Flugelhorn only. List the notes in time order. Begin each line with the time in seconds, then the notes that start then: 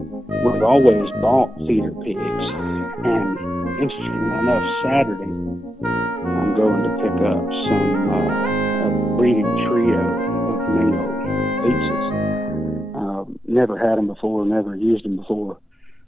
0.30 D#5
0.60 F5
0.67 D#5
1.01 C#5
1.10 D#5
2.16 G#4
2.49 C5
2.59 A#4
2.94 G#4
3.02 A#4
3.35 C5
3.44 C#5
3.65 C5
3.84 G#4
4.01 A#4
5.84 A#4
6.17 G#4
6.24 F#4
6.58 G#4
6.67 A#4
6.98 F#4
7.29 G#4
7.46 F#4
7.63 G#4
7.95 A#4
8.05 G#4
8.29 A#4
8.45 C5
9.43 C#5
9.76 C5
9.85 A#4
10.18 C5
10.27 C#5
10.59 A#4
10.91 C5
11.06 A#4
11.26 C5
11.58 C#5
11.67 C5
11.90 C#5
12.10 D#5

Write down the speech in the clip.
We've always bought feeder pigs, and interestingly enough, Saturday I'm going to pick up some uh, a breeding trio of Mango Leitzes. Um, never had them before, never used them before.